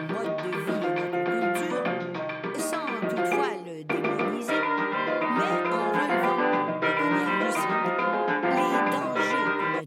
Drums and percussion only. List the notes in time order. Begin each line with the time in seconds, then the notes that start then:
0.09 high bongo, high conga, high timbale, low timbale, maracas
0.24 high bongo, high conga, maracas
0.38 high bongo, high conga, high timbale, maracas
0.53 high bongo, high conga, high timbale, claves, maracas
0.67 high bongo, low bongo, high conga, low timbale, maracas
0.82 high conga, high timbale, maracas
0.96 high bongo, high conga, high timbale, claves, maracas
1.11 high bongo, high conga, maracas
1.26 high bongo, high conga, high timbale, low timbale, maracas
1.41 high bongo, high conga, maracas
1.55 high bongo, high conga, low conga, high timbale, claves, maracas
1.70 high bongo, high conga, low conga, high timbale, maracas
1.85 high bongo, low bongo, high conga, high timbale, low timbale, claves, maracas
2.00 high conga, maracas
2.14 high bongo, high conga, high timbale, maracas
2.29 high bongo, high conga, high timbale, claves, maracas
2.43 high bongo, high conga, high timbale, low timbale, maracas
2.58 high bongo, high conga, maracas
2.73 high bongo, high conga, high timbale, maracas
2.87 high bongo, high conga, high timbale, claves, maracas
3.02 high bongo, low bongo, high conga, low timbale, maracas
3.16 high conga, high timbale, maracas
3.31 low bongo, low conga, high timbale, claves, maracas
3.89 low bongo, low conga, high timbale, claves, maracas
4.04 low bongo, low conga, high timbale, claves, maracas
4.19 low bongo, low conga, high timbale, claves, maracas
4.48 cowbell, high conga, maracas
4.63 high conga, low agogo, claves, maracas
4.77 cowbell, high conga, maracas
4.92 high conga, low agogo, maracas
5.06 cowbell, high conga, maracas
5.21 high conga, low agogo, claves, maracas
5.35 cowbell, high conga, low agogo, maracas
5.50 high conga, maracas
5.64 cowbell, high conga, low agogo, claves, maracas
5.79 high conga, maracas
5.94 cowbell, high conga, low agogo, maracas
6.09 cowbell, maracas
6.23 cowbell, high conga, low conga, low agogo, claves, maracas
6.38 high conga, low agogo, maracas
6.52 cowbell, high conga, low timbale, low agogo, claves, maracas
6.67 high conga, maracas
6.82 cowbell, maracas
6.96 high conga, low agogo, claves, maracas
7.11 cowbell, high conga, maracas
7.25 high conga, low agogo, maracas
7.40 cowbell, high conga, maracas
7.55 high conga, low agogo, claves, maracas
7.69 cowbell, high conga, low timbale, low agogo, maracas
7.84 high conga, maracas
7.98 cowbell, high bongo, high conga, low agogo, claves, maracas
8.13 high bongo, high conga, maracas
8.28 cowbell, high conga, low agogo, maracas
8.43 cowbell, high bongo, high conga, maracas
8.57 cowbell, high conga, low conga, low agogo, claves, maracas
8.71 low bongo, high conga, low conga, low agogo, maracas
8.86 cowbell, low bongo, high conga, low agogo, claves, maracas
9.01 low bongo, maracas
9.15 cowbell, high conga, maracas
9.30 high conga, low agogo, claves, maracas
9.45 cowbell, high conga, maracas
9.59 high conga, low agogo, maracas
9.74 cowbell, high conga, maracas